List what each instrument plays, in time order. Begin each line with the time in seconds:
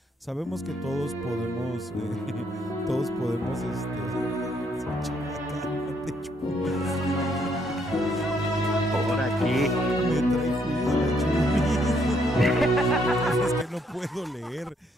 0.45 cello section F#2, grand piano F#2, viola section A#3 F4
1.21 grand piano F4 A#4
1.94 grand piano G#2, cello section G#2, viola section F#3 E4
2.69 grand piano E4 F#4
3.42 grand piano B1, cello section B2, viola section D#4
4.13 grand piano D#4 F#4
4.86 grand piano D2, cello section D3, viola section D4
5.63 grand piano D4 F#4
6.42 double bass section F#1, grand piano F#2 F3 F#3 A#4, cello section F#2, viola section C#4, violin section A#4
6.82 violin section C#5
7.18 violin section F5
7.56 violin section F#5
7.91 double bass section G#1, grand piano G#2 F#3 E4 B4, cello section G#2, viola section E4, violin section E5
9.40 grand piano B1 F#3 D#4 B4, double bass section B1, cello section B2, viola section F#4, violin section D#5
9.77 violin section C#5
10.14 viola section B3, violin section B4
10.50 violin section D#5
10.86 grand piano D2 F#3 D4 A4, double bass section D2, cello section D3, violin section D5
11.24 violin section E5
11.59 violin section D5
11.98 violin section E5
12.35 grand piano B1 F#3 D#4 B4, double bass section B1, cello section B2, viola section F#4, violin section D#5
12.75 violin section C#5
13.11 violin section B4
13.48 viola section D#4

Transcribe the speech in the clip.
sabemos que todos podemos, eh, todos podemos, este, cálmate, chumis. ¿Ahora qué? Me trae juido la chumis. Hay cosas que no puedo leer.